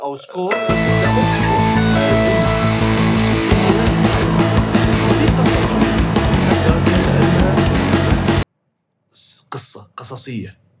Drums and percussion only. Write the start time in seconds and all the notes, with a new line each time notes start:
3.51 kick, crash
3.69 snare
3.87 kick, open hi-hat
4.04 snare
4.13 kick
4.22 kick, open hi-hat
4.39 snare
4.57 kick, open hi-hat
4.75 snare
4.84 kick
4.93 kick, open hi-hat
5.10 snare
5.28 kick, open hi-hat
5.46 snare
5.54 kick
5.63 kick, open hi-hat
5.81 snare
5.98 kick, open hi-hat
6.16 snare
6.25 kick
6.34 kick, open hi-hat
6.51 snare
6.68 kick, open hi-hat
6.86 snare
6.95 kick
7.04 kick, open hi-hat
7.22 snare
7.39 kick, open hi-hat
7.57 snare
7.66 kick
7.75 kick, open hi-hat
7.93 snare
8.10 kick, open hi-hat
8.28 snare
8.37 kick